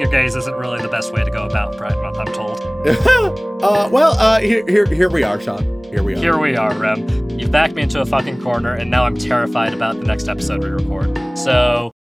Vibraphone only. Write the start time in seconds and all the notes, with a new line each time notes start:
Already playing: C5 C6
0.43 D5 D6
1.16 D5 D6
1.91 C5 C6
2.28 C5 C6
2.87 A#4 A#5
5.93 F3
5.97 A#3
6.02 C4
6.07 G4
6.13 A4
8.85 F#3
8.89 B3
8.94 D#4
8.99 G#4
10.36 F3
10.40 C#4
10.45 D#4
10.49 B4
11.16 G#5
11.38 F5